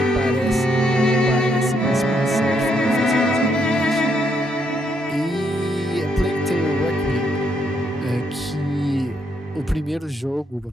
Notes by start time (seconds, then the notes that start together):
Already playing: G2 B3 G4
0.38 C3 A3 F#4
0.87 A3
1.33 A3
1.80 C#3 G3 A3 E4
2.31 A3
2.84 A3 B3
3.40 D3 A3 C4
4.02 C4
4.69 C4
5.33 G2 D3 B3 G4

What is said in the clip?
e parece parece uma expansão de Final Fantasy XV, na verdade. E a Plague Tale Requiem, uh, que o primeiro jogo,